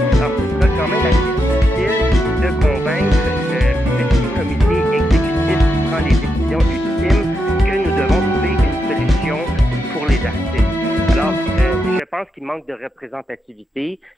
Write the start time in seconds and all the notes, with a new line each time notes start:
Already playing: A3 C#4 D4 C#5
0.00 A3 B3 D4 F#4 B4 C#5, closed hi-hat
0.12 B2 A4, muted clean electric guitar stroke, kick, snare, muted conga, high conga
0.25 A3 D4 F#4 C#5, closed hi-hat
0.37 F#2 G4, muted clean electric guitar stroke, open hi-hat, muted conga, high conga
0.50 D2, muted clean electric guitar stroke, closed hi-hat, low conga
0.61 E2 D3 G3 A3 B3 D4 F#4 A4 B4, kick, closed hi-hat, muted conga, low conga
0.75 muted clean electric guitar stroke, closed hi-hat
0.86 G3 D4 F#4 A4, open hi-hat, muted conga, high conga
0.99 E2 G3 D4 F#4 A4, closed hi-hat, high conga
1.12 G3 D4 F#4 A4, kick, snare
1.25 muted clean electric guitar stroke, closed hi-hat, high conga
1.36 B1 C#3 A3 C#4 E4 A4 C#5, muted clean electric guitar stroke, open hi-hat, muted conga, low conga
1.50 A3 C#4 E4 A4, closed hi-hat
1.62 A3 C#4 E4 A4, kick, closed hi-hat, muted conga
1.75 A1, muted clean electric guitar stroke, snare, closed hi-hat
1.87 E4 E5, muted clean electric guitar stroke, open hi-hat, muted conga, high conga
2.00 B1 A3 C#4 E4 A4, closed hi-hat
2.12 F#4, muted clean electric guitar stroke, kick, snare, muted conga, high conga
2.25 A1 A3 C#4 E4 A4, closed hi-hat
2.36 C#2, muted clean electric guitar stroke, open hi-hat, muted conga, high conga
2.49 D2, muted clean electric guitar stroke, closed hi-hat, low conga
2.61 E2 D3 G3 A3 D4 F#4 A4, kick, closed hi-hat, muted conga, low conga
2.74 muted clean electric guitar stroke, closed hi-hat
2.85 G3 D4 F#4 A4 B4, open hi-hat, muted conga, high conga
2.99 G2 G3 D4 F#4 A4, closed hi-hat, high conga
3.11 G3 D4 F#4 A4, kick, snare, muted conga
3.24 E2, muted clean electric guitar stroke, closed hi-hat, high conga
3.35 E3, muted clean electric guitar stroke, open hi-hat, low conga
3.49 G3 D4 F#4 A4, closed hi-hat
3.60 B1 C#4 D4 C#5, kick, closed hi-hat, muted conga
3.74 B1, muted clean electric guitar stroke, closed hi-hat
3.85 B2 A3 D4 F#4 B4 C#5, open hi-hat, muted conga, high conga
3.99 A3 D4 F#4 C#5, closed hi-hat
4.10 B2, kick, snare, muted conga, high conga
4.24 A3 D4 F#4 C#5, closed hi-hat
4.35 F#2, muted clean electric guitar stroke, open hi-hat, muted conga, high conga
4.48 D2, muted clean electric guitar stroke, closed hi-hat, low conga
4.60 E2 D3 G3 D4 F#4 A4, kick, closed hi-hat, low conga
4.73 muted clean electric guitar stroke, closed hi-hat
4.84 G3 D4 F#4 A4, open hi-hat, high conga
4.98 E2 G3 D4 F#4 A4, closed hi-hat, high conga
5.10 G3 D4 E4 F#4 A4, kick, snare, muted conga
5.23 muted clean electric guitar stroke, closed hi-hat, high conga
5.34 E2 G3, muted clean electric guitar stroke, open hi-hat, muted conga, low conga
5.48 G3 D4 F#4 A4, closed hi-hat
5.60 G3 D4 F#4 A4, kick, closed hi-hat, muted conga
5.73 D2, muted clean electric guitar stroke, closed hi-hat
5.85 muted clean electric guitar stroke, open hi-hat, muted conga, high conga
5.98 E2 G3 D4 F#4 A4, closed hi-hat
6.09 kick, snare, muted conga, high conga
6.23 D2 G3 D4 F#4 A4, closed hi-hat
6.35 C#2 E4, muted clean electric guitar stroke, open hi-hat, muted conga, high conga
6.48 D2, muted clean electric guitar stroke, closed hi-hat, low conga
6.60 E2 C#3 G3 C#4 E4 F#4 B4 G5, kick, crash, low conga
6.74 muted clean electric guitar stroke, closed hi-hat
6.84 G3 C#4 F#4 B4, open hi-hat, muted conga, high conga
6.98 E2 G3 C#4 F#4 B4, closed hi-hat, high conga
7.10 G3 C#4 F#4 B4, kick, snare, muted conga
7.23 E3, muted clean electric guitar stroke, closed hi-hat
7.34 F#4, muted clean electric guitar stroke, open hi-hat, muted conga, low conga
7.48 E2 G3 C#4 F#4 B4, closed hi-hat
7.59 G3 C#4 F#4 G4 B4, kick, closed hi-hat
7.73 muted clean electric guitar stroke, closed hi-hat
7.84 E2 G4, muted clean electric guitar stroke, open hi-hat, muted conga, high conga
7.97 G3 C#4 F#4 B4, closed hi-hat
8.09 G2 F#4, muted clean electric guitar stroke, kick, snare, muted conga, high conga
8.22 G3 C#4 F#4 B4, closed hi-hat
8.34 D2, muted clean electric guitar stroke, open hi-hat, high conga
8.47 muted clean electric guitar stroke, closed hi-hat, low conga
8.58 E2 G3 C#4 E4 F#4 B4, kick, closed hi-hat, muted conga, low conga
8.71 muted clean electric guitar stroke, closed hi-hat
8.82 G3 C#4 F#4 B4, open hi-hat, muted conga, high conga
8.96 B2 G3 C#4 F#4 B4, closed hi-hat, high conga
9.08 G3 C#4 F#4 B4, kick, snare, muted conga
9.22 E3, muted clean electric guitar stroke, closed hi-hat
9.33 muted clean electric guitar stroke, open hi-hat, muted conga, low conga
9.46 E2 G3 C#4 F#4 B4, closed hi-hat
9.58 B2 F#4 F#5, muted clean electric guitar stroke, kick, closed hi-hat, muted conga
9.71 G3 C#4 F#4 B4, snare, closed hi-hat
9.83 G3 C#4 F#4 B4, open hi-hat, high conga
9.97 muted clean electric guitar stroke, closed hi-hat
10.08 muted clean electric guitar stroke, kick, snare, high conga
10.21 E2 G3 C#4 F#4 B4, closed hi-hat
10.33 F#2 E3 A3 C#4 E4 E5, muted clean electric guitar stroke, open hi-hat, muted conga, high conga
10.46 E2, muted clean electric guitar stroke, closed hi-hat, low conga
10.58 F#2 A3 E4 F#4 C#5, kick, closed hi-hat, muted conga, low conga
10.72 muted clean electric guitar stroke, closed hi-hat
10.82 A3 E4 F#4 C#5, open hi-hat, high conga
10.96 F#2 A3 E4 F#4 C#5, closed hi-hat, high conga
11.08 A3 E4 F#4 C#5, muted fingered electric bass stroke, kick, snare, muted conga
11.21 F#3, muted clean electric guitar stroke, closed hi-hat
11.33 muted clean electric guitar stroke, open hi-hat, muted conga, low conga
11.46 F#2 A3 E4 F#4 C#5, closed hi-hat
11.58 A3 E4 F#4 C#5, kick, closed hi-hat, muted conga
11.71 F#2, muted clean electric guitar stroke, closed hi-hat
11.83 F#3 F#4 A4 A5, muted clean electric guitar stroke, open hi-hat, high conga
11.96 F#4 C#5, closed hi-hat